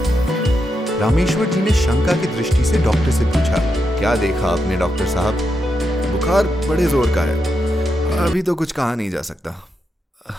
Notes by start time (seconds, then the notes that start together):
Already playing: A3 D4 A4 B4 F#5 B5
0.05 B1, ride, shaker
0.27 B4, snare, shaker
0.44 D4 F#4 C#6, kick, ride, shaker
0.50 C#5
0.86 A4, ride, shaker
1.09 kick, shaker
1.28 snare, ride, shaker
1.52 snare
1.67 D2 D4 F#4, kick, ride, shaker
1.71 A4 B4
1.92 shaker
2.10 snare, ride, shaker
2.51 D2, kick, ride, shaker
2.73 snare, shaker
2.92 snare, ride, shaker
3.33 D2 D4 F#4 D5 E5, snare, ride, shaker
3.56 A1, snare, ride, shaker
3.73 B1 A3 D4 A4 F#5 B5, ride, shaker
3.78 B4
3.97 ride
4.15 F#4, ride, shaker
4.38 shaker
4.56 ride, shaker
4.95 D4 A4, ride, shaker
5.00 A4 B4
5.20 snare, shaker
5.38 ride, shaker
5.63 B4
5.80 snare, ride, shaker
6.02 snare, shaker
6.21 A4, ride, shaker
6.62 ride, shaker
6.85 A4, snare, shaker
7.01 D2 D4 F#4 C#6, ride, shaker
7.07 C#5
7.45 A4, ride, shaker
7.67 shaker
7.86 ride, shaker
8.09 snare
8.25 D4 F#4, ride, shaker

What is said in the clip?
रामेश्वर जी ने शंका की दृष्टि से डॉक्टर से पूछा, क्या देखा आपने, डॉक्टर साहब? बुखार बड़े ज़ोर का है। अभी तो कुछ कहा नहीं जा सकता।